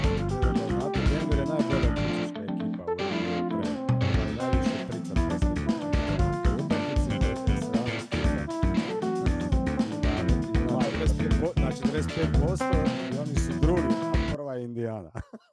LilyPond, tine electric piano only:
\new Staff \with { instrumentName = "Tine electric piano" } { \time 4/4 \key d \major \tempo 4 = 117 <f a c' d'>16 r8 <f a c' d'>8 r8 <c' d'>16 <f a c' d'>4 r4 | <f a c' f'>16 r16 <c' d'>16 <f a c' d'>8 r8 <c' d'>16 <f a c' d'>4 r8. <c' d'>16 | <e fis b c'>16 r16 <b c'>16 <e fis b d'>8 r16 <e fis b c'>8 r8 <e fis b d'>16 r16 <b c'>16 <b d'>16 r8 | <d f a b>16 r8 <d f a b>8 r16 <d f a b>8 r8 <d f a b>16 r16 <a d'>16 d'16 r8 |
<e fis a c'>16 r16 <a d'>16 <e fis a d'>8 r16 <e fis a c'>8 r8 <e fis a c'>16 r16 <a c'>16 c'16 r8 | <d fis a b>16 r8 <d fis a b>8 r16 <d fis a d'>8 r8 <d fis a b>16 r16 <a cis'>16 d'16 r8 | <c e fis b>16 r8 <c e fis b>8 r16 <c e fis b>8 r8 <c e fis b>16 r16 <fis b>16 <fis a>16 r8 | }